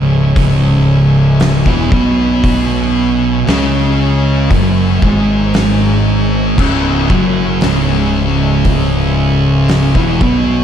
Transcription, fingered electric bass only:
Already playing: C#1
1.66 E1
1.92 B1
3.48 C#2
4.51 F#1
5.03 G#1
6.59 C#1
7.11 F#1
7.63 C#1
9.96 E1
10.22 B1

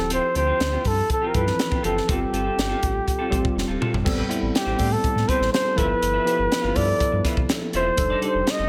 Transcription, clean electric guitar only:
0.10 C4 F4 G4
0.23 muted clean electric guitar stroke
0.35 C4 F4 G4
0.47 C4 F4 G4
0.60 muted clean electric guitar stroke
0.72 C4 F4 G4
0.83 muted clean electric guitar stroke
0.97 muted clean electric guitar stroke
1.10 muted clean electric guitar stroke
1.22 C4 F4 G4
1.34 C4 F4 G4
1.46 muted clean electric guitar stroke
1.58 muted clean electric guitar stroke
1.71 C4 F4 G4
1.83 C4 F4 G4
1.96 muted clean electric guitar stroke
2.08 C4 F4 A4
2.21 muted clean electric guitar stroke
2.33 C4 F4 A4
2.44 C4 F4 A4
2.57 muted clean electric guitar stroke
2.69 C4 F4 A4
2.82 muted clean electric guitar stroke
2.94 muted clean electric guitar stroke
3.06 muted clean electric guitar stroke
3.19 C4 F4 A4
3.30 C4 F4 A4
3.43 muted clean electric guitar stroke
3.56 muted clean electric guitar stroke
3.67 C4 F4 A4
3.80 C4 F4 A4
3.93 muted clean electric guitar stroke
4.04 muted clean electric guitar stroke
4.17 C4 G4 B4
4.29 C4 G4 B4
4.41 muted clean electric guitar stroke
4.54 muted clean electric guitar stroke
4.65 C4 G4 C5
4.78 C4 G4 C5
4.91 muted clean electric guitar stroke
5.04 muted clean electric guitar stroke
5.16 muted clean electric guitar stroke
5.28 C4 G4 B4
5.40 muted clean electric guitar stroke
5.66 muted clean electric guitar stroke
5.77 F4 B4 E5
5.89 muted clean electric guitar stroke
6.02 muted clean electric guitar stroke
6.14 F4 B4 E5
6.26 F4 B4 E5
6.38 muted clean electric guitar stroke
6.51 muted clean electric guitar stroke
6.62 F4 B4 F5
6.75 F4 B4 F5
6.88 muted clean electric guitar stroke
7.00 muted clean electric guitar stroke
7.12 muted clean electric guitar stroke
7.24 F4 B4 E5
7.37 muted clean electric guitar stroke
7.62 muted clean electric guitar stroke
7.74 F4 B4 E5
7.87 muted clean electric guitar stroke
7.99 muted clean electric guitar stroke
8.10 D#4 A4 D5
8.21 D#4 A4 D5
8.34 muted clean electric guitar stroke
8.46 muted clean electric guitar stroke
8.57 D#4 A4 D#5

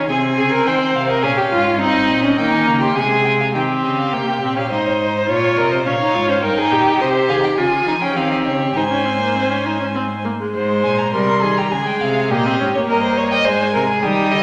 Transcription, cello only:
0.09 C3
0.38 C#3
0.67 D#3
0.95 C3
1.24 A#2
1.52 G#2
1.81 G2
2.09 A#2
2.38 D#3
2.67 C#3
2.96 C3
3.54 D#3
3.83 C#3
4.12 C3
4.42 A#2
4.71 G#2
5.29 A#2
5.57 C3
5.86 A#2
6.14 G#2
6.43 G2
6.71 A#2
7.00 C3
7.29 D#3
7.58 C#3
7.87 F3
8.17 D#3
8.46 C#3
8.76 G#2
10.54 G#2
10.84 A#2
11.13 C3
11.43 D#3
11.72 C#3
12.01 C3
12.31 A#2
12.60 G#2
12.89 G2
13.46 G#2
13.75 C3
14.03 D#3
14.32 D3

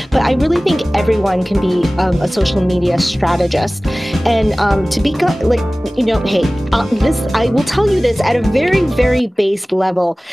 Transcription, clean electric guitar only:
0.12 F3 C4 D4 A4
0.41 muted clean electric guitar stroke
0.70 muted clean electric guitar stroke
0.84 muted clean electric guitar stroke
0.97 F3 C4 D4 A4
1.14 muted clean electric guitar stroke
1.42 muted clean electric guitar stroke
1.56 F3 C4 D4 A4
1.70 muted clean electric guitar stroke
1.84 F3 C4 D4 A4
2.13 muted clean electric guitar stroke
2.28 muted clean electric guitar stroke
2.42 B3 E4 G4
2.70 muted clean electric guitar stroke
2.99 muted clean electric guitar stroke
3.14 muted clean electric guitar stroke
3.27 B3 E4 G4
3.42 muted clean electric guitar stroke
3.70 muted clean electric guitar stroke
3.85 B3 E4 G4
3.99 muted clean electric guitar stroke
4.13 B3 E4 G4
4.42 muted clean electric guitar stroke
4.57 muted clean electric guitar stroke
4.70 F3 C4 D4 A4
5.00 muted clean electric guitar stroke
5.28 muted clean electric guitar stroke
5.43 muted clean electric guitar stroke
5.57 F3 C4 D4 A4
5.72 muted clean electric guitar stroke
6.01 muted clean electric guitar stroke
6.14 F3 C4 D4 A4
6.29 muted clean electric guitar stroke
6.43 F3 C4 D4 A4
6.72 muted clean electric guitar stroke
6.86 muted clean electric guitar stroke
7.00 B3 E4 G4
7.30 muted clean electric guitar stroke
7.58 muted clean electric guitar stroke
7.73 muted clean electric guitar stroke
7.87 B3 E4 G4
8.02 muted clean electric guitar stroke
8.31 muted clean electric guitar stroke
8.44 B3 E4 G4
8.59 muted clean electric guitar stroke
8.73 B3 E4 G4
9.02 muted clean electric guitar stroke

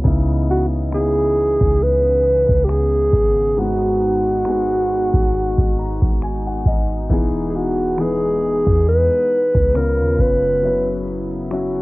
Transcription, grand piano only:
0.04 C#3 B3 D#4 E4
0.92 C#3 B3 D#4 E4
3.56 G#2 G#3 B3 F#4
4.45 G#2 G#3 B3 G#4
5.79 A#5
6.23 G#5
6.47 F#5
6.67 D#5
7.10 E3 B3 D#4 G#4
7.98 E3 B3 D#4 B4
9.74 C#3 B3 C#4 F4
10.63 F#3 C#4 E4 B4
11.51 F#3 C#4 E4 F#4

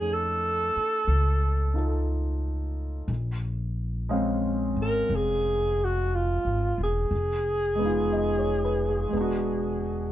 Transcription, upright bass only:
Already playing: F2
0.76 muted upright bass stroke
1.07 C#2
3.08 A#1
4.76 G#1
5.09 F1
6.45 G#1
6.78 E1
7.11 F1
9.13 E1

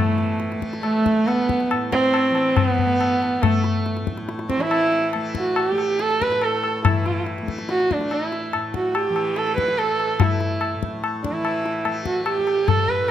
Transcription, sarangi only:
Already playing: A3
0.83 A3
1.27 B3
1.93 C4
2.56 C4
2.67 B3
3.42 A3
4.50 C4
4.61 E4
5.38 F#4
5.59 F#4
5.71 G4
6.01 A4
6.22 B4
6.43 A4
6.86 E4
7.70 F#4
7.92 D4
8.14 E4
8.75 F#4
8.95 G4
9.37 A4
9.58 B4
9.78 A4
10.21 E4
11.23 D4
11.33 E4
12.06 F#4
12.27 G4
12.68 A4
12.89 B4

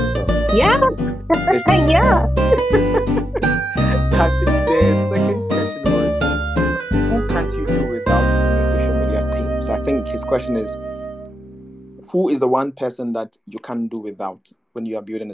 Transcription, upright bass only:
Already playing: A#1
0.27 A1
0.61 G1
1.67 C2
2.70 G1
3.75 C2
4.80 G2
5.84 D2
6.91 G1
8.07 C2

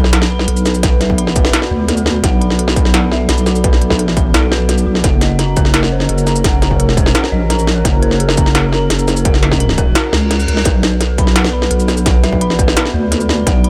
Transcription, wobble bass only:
Already playing: B1
0.48 B1
1.21 A#1
1.71 D2
2.24 B1
3.29 B1
4.02 A#1
4.34 B1
4.87 B1
5.04 F#1
6.09 F#1
6.82 F1
7.32 A#1
7.85 F#1
8.90 F#1
10.13 C#2
10.48 C#2
10.66 B1
11.71 B1
12.44 A#1
12.94 D2
13.47 B1

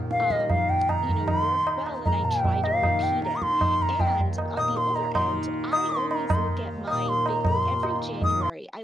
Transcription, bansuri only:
0.11 F5
0.31 D#5
0.50 F5
0.70 G5
0.90 A#5
1.27 C6
2.06 A#5
2.25 G5
2.64 F5
3.03 G5
3.24 A#5
3.36 D#6
3.43 C6
3.82 A#5
4.00 G5
4.57 D#6
4.76 C6
4.95 A#5
5.15 C6
5.72 D#6
5.90 C6
6.09 A#5
6.28 C6
6.90 D#6
7.08 C6
7.27 A#5
7.46 C6
8.24 D#6
8.42 C6

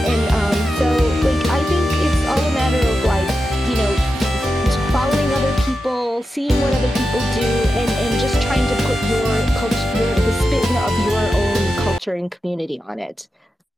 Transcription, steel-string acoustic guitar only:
Already playing: A#3 D#4 G4
0.54 G3 A#3 D#4 G4
0.77 A#3 D#4 G4
1.00 D#3 G3 A#3 D#4 G4
1.22 A#3 D#4 G4
1.45 G3 A#3 D#4 G4
1.69 A#3 D#4 G4
2.37 G3 A#3 D#4 G4
2.60 A#3 D#4 G4
2.83 C3 G3 C4 E4 G4
3.06 C4 E4 G4
3.28 G3 C4 E4 G4
3.51 C4 E4 G4
4.21 G3 C4 E4 G4
4.44 C4 E4 G4
4.67 G2 D3 G3 B3 D4 G4
4.89 G3 B3 D4 G4
5.13 G3 B3 D4 G4
5.35 G3 B3 D4 G4
6.50 G2 D3 G3 B3 D4 G4
6.72 G3 B3 D4 G4
6.96 G3 B3 D4 G4
7.19 G3 B3 D4 G4
7.88 G3 B3 D4 G4
8.10 G3 B3 D4 G4
8.33 G2 D3 G3 B3 D4 G4
8.56 G3 B3 D4 G4
8.80 G3 B3 D4 G4
9.02 G3 B3 D4 G4
9.71 G3 B3 D4 G4
9.93 G3 B3 D4 G4
10.15 F3 C4 F4 A4
10.38 C4 F4 A4
10.62 F3 C4 F4 A4
10.86 C4 F4 A4
11.56 F3 C4 F4 A4
11.78 C4 F4 A4

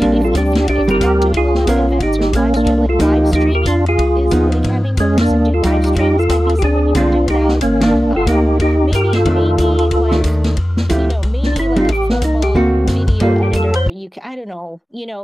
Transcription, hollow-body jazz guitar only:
0.02 G3 C4 D4
0.88 G3 C4 D4
1.67 B3 F4 A#4
2.99 F3 A#3 D#4
4.31 F3 B3 D#4
5.64 G3 F4
6.95 D3 G#3 C4 F4
7.81 D#3 A#3 D4
8.27 A#3
9.26 D#3 A3 D4
10.11 D#3 A3 D4
10.89 F3 A3 E4 G4
11.76 G3 C4 D#4
12.55 D3 A#3 C4 F#4
13.21 G3 A#3 F4 A4

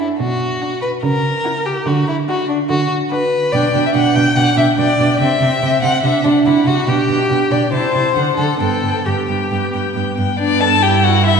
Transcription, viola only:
0.62 D4
1.45 E4
2.29 D4
3.12 D4
3.54 D4
3.75 D4
3.95 D4
4.16 D4
4.37 D4
4.58 D4
4.79 D4
5.00 D4
5.21 C4
5.41 C4
5.62 C4
5.83 C4
6.04 D4
6.25 D4
6.46 D4
6.67 D4
6.88 D4
7.09 D4
7.29 D4
7.51 D4
7.72 E4
7.93 E4
8.16 D4
8.38 D4
8.60 B3
8.83 B3
9.06 B3
9.29 B3
9.51 B3
9.74 B3
9.96 B3
10.18 B3
10.40 B3
10.83 E4

